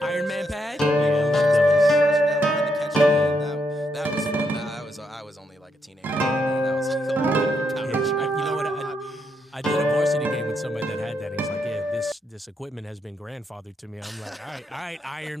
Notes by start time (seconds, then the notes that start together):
Already playing: D3 C5 D5
0.79 D3 C5
0.84 D5
1.09 C#5
1.27 D5
1.34 G#3
1.89 D4
2.42 D#4 D#5
2.95 D3 D5
2.99 D5
4.05 D5
4.13 D5
4.17 D5
4.26 D5
4.34 D5
4.39 D5
4.50 D5
6.04 G#5 C6
6.09 D#5 G5
6.16 C5 D5
6.21 C3 C5
7.16 C4 D4
7.24 D#4 G4
7.31 G#4 C5
7.93 G4
9.64 D3 D5
9.72 D5
10.25 C5
10.82 C5
10.87 C5
11.38 D5